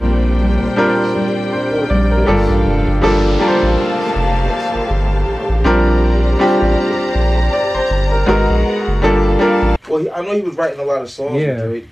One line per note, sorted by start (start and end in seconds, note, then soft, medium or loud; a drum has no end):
0.00 0.58 A#1 loud
0.00 2.27 A#2 medium
0.00 0.40 G3 medium
0.00 0.68 G3 medium
0.00 0.77 A#3 medium
0.00 0.68 C4 medium
0.00 0.69 D4 medium
0.00 0.43 F4 medium
0.00 0.69 F4 medium
0.00 2.99 G4 medium
0.00 0.69 A#4 medium
0.00 2.25 C5 medium
0.00 2.99 D5 medium
0.00 2.99 G5 medium
0.00 swell medium
0.40 1.15 G3 medium
0.62 0.69 A#1 soft
0.76 2.15 G3 medium
0.76 2.15 C4 medium
0.76 2.36 C4 medium
0.76 2.15 D4 medium
0.76 2.16 F4 medium
0.76 1.16 A#4 loud
1.15 1.90 G3 medium
1.52 3.62 D4 medium
1.52 1.88 C5 medium
1.90 2.24 A#1 medium
1.90 2.65 G3 medium
1.90 2.11 D5 medium
2.12 2.47 A#4 medium
2.26 2.47 G1 loud
2.26 3.11 G2 medium
2.26 2.96 G3 medium
2.26 2.96 A#3 medium
2.26 2.96 D4 medium
2.26 2.97 F4 medium
2.26 2.97 A4 medium
2.26 3.02 F5 medium
2.50 2.64 A1 medium
2.65 2.85 F1 medium
2.65 3.62 F3 medium
2.88 3.01 F#1 medium
3.02 3.37 G1 loud
3.02 3.37 G3 medium
3.02 3.37 A#3 medium
3.02 5.63 A#3 medium
3.02 3.37 D4 medium
3.02 3.37 F4 medium
3.02 8.24 G4 medium
3.02 3.38 A4 loud
3.02 5.63 F5 medium
3.02 5.63 A5 medium
3.02 downlifter medium
3.39 4.77 G3 medium
3.39 4.78 A#3 medium
3.39 4.78 D4 medium
3.39 4.78 F4 medium
3.39 3.48 A#4 medium
3.48 4.82 C5 medium
3.63 3.76 A1 medium
4.15 4.49 F1 medium
4.75 4.81 G1 soft
4.90 5.24 G1 loud
5.27 5.36 A1 medium
5.49 5.63 A1 medium
5.64 6.36 A#1 loud
5.64 6.34 G3 medium
5.64 6.34 C4 medium
5.64 6.34 D4 medium
5.64 6.34 F4 medium
5.64 6.35 A#4 loud
5.64 8.25 C5 medium
5.64 8.25 D5 medium
5.64 9.00 A#5 medium
6.39 7.77 G3 medium
6.39 7.78 C4 medium
6.39 7.78 D4 medium
6.39 7.78 F4 medium
6.39 7.78 G4 loud
6.62 6.76 A1 medium
7.15 7.49 A#1 medium
7.53 7.73 D5 medium
7.74 7.81 G1 soft
7.74 8.10 C5 medium
7.90 8.24 G1 medium
8.12 8.27 A#4 medium
8.26 8.47 G#1 loud
8.26 8.96 G#3 medium
8.26 8.96 B3 medium
8.26 9.02 B3 medium
8.26 8.96 D#4 medium
8.26 8.97 F#4 medium
8.26 9.02 G#4 medium
8.26 8.97 A#4 loud
8.26 9.02 F#5 medium
8.50 8.64 A#1 loud
8.88 9.01 F#1 medium
9.02 9.37 G1 loud
9.02 9.37 G3 medium
9.02 9.76 A#3 medium
9.02 9.37 A#3 medium
9.02 9.37 D4 medium
9.02 9.37 F4 medium
9.02 9.76 G4 medium
9.02 9.38 A4 loud
9.02 9.76 F5 medium
9.02 9.76 A5 medium
9.39 9.76 G3 medium
9.39 9.76 A#3 medium
9.39 9.76 D4 medium
9.39 9.76 F4 medium
9.39 9.76 A#4 loud
9.62 9.76 A1 medium